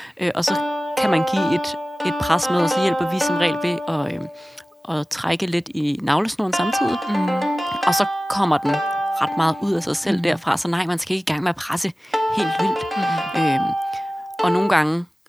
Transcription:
pipa
0.48 D4
0.97 C4
1.36 D4
2.00 D4
2.43 C4
2.59 D4
2.71 C4
3.21 D4
6.53 F4
6.73 G4
6.88 F4
7.02 F4
7.14 D4
7.28 C4
7.41 D4
7.58 F4
7.83 G4
8.65 G3 A4
8.74 G4
9.27 D4
12.14 A4
12.39 G4
12.59 A4
12.76 F4
12.91 G4
13.03 G4
13.18 F4
13.35 G4
14.39 A4

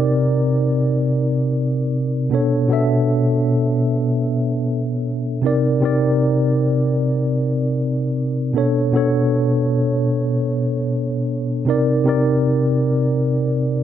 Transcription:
tine electric piano
Already playing: C3 C4 D#4 A#4 D5
2.30 B2 B3 D4 A4
2.35 C#5
2.69 B2 B3 D4 A4
2.73 E5
5.42 C3 C4 D#4 A#4
5.47 D5
5.81 C3 C4 D#4 A#4
5.85 D5
8.53 B2 B3 D4 A4
8.58 C#5
8.92 B2 B3 D4 A4
8.97 C#5
11.65 C3 C4 D#4 A#4
11.70 D5
12.04 C3 C4 D#4 A#4
12.09 D5

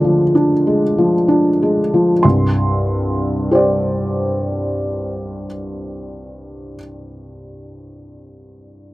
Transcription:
felt piano
Already playing: D3 F3 G#3 D4 G#5
0.04 F3
0.35 D4
0.67 G#3
0.98 F3
1.28 D4
1.62 G#3
1.94 F3
2.23 C2 G2 C6
3.51 G4 C5 D5

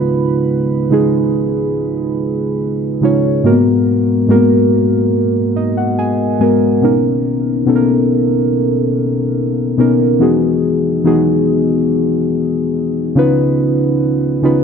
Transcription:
synth keys
Already playing: C#3 G#3 D#4 F4 B4 B5
0.90 C#3 G#3 D#4 F4 G#4
3.01 C#3 G#3 D#4 F4 C#5
3.43 G#2 G#3 A#3 F#4 A#4
3.51 B3
4.28 G#2 G#3 A#3 F#4 A#4
4.36 B3
5.56 D#5
5.77 F#5
5.99 G#5
6.39 G#2 G#3 B3 F#4 A#4 G#5
6.81 B2 B3 C#4 D#4 A#4
7.66 B2 B3 C#4 D#4 A4
7.76 A#4
9.77 B2 B3 C#4 D#4 A#4
10.20 E3 B3 D#4 F#4 G#4
11.04 E3 B3 D#4 F#4 G#4
13.15 C#3 C#4 D#4 F4 B4
14.42 C#3 C#4 D#4 F4 B4

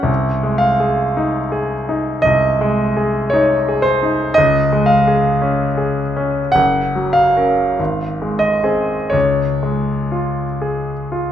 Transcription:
grand piano
Already playing: G#3 C#4 G#4 F#5
0.03 C2
0.43 G#3
0.58 F5
0.80 G#4
1.17 D#4
1.52 G#4
1.89 D#4
2.22 C2 D#5
2.61 G#3
2.97 G#4
3.30 D#4 C#5
3.68 G#4
3.82 C5
4.03 D#4
4.34 C#2 D#5
4.72 G#3
4.86 F5
5.08 G#4
5.42 C#4
5.77 G#4
6.17 C#4
6.52 F#1 F#5
6.96 F#3
7.13 F5
7.37 C#4 A#4
7.79 G#1
8.22 G#3
8.39 D#5
8.64 C4 G#4
9.10 C#2 C#5
9.63 G#3
10.12 F4
10.62 G#4
11.12 F4

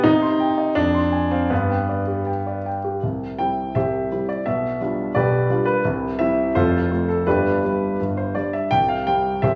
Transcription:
grand piano
0.04 C3 D#4
0.22 C6
0.40 G5
0.58 D#5
0.75 F2 D4
0.94 C6
1.12 G#5
1.31 C4 F5
1.50 G2 B3
1.70 G5
1.89 D5
2.07 G4
2.27 G5
2.47 D5
2.66 G5
2.84 G4
3.03 C2 C3
3.39 G3 C4 E4 G5
3.75 C2 C3 G4 C5 E5
4.12 G3 C4 E4
4.29 D5
4.46 B1 B2 E5
4.81 G3 D4 F4
5.15 B1 B2 G4 B4 D5
5.50 G3 D4 F4
5.65 B4
5.85 C2 C3
6.19 G3 C4 E4 E5
6.55 F1 F2 F4 A4 C5
6.91 A3 C4 F4
7.09 A4
7.27 G1 G2 D4 G4 B4
7.63 G3 D4
8.00 G1 G2
8.17 C5
8.35 G3 D4 D5
8.53 E5
8.71 C2 C3 G5
8.88 F5
9.07 G3 C4 G5
9.42 C2 C3 G4 C5 E5

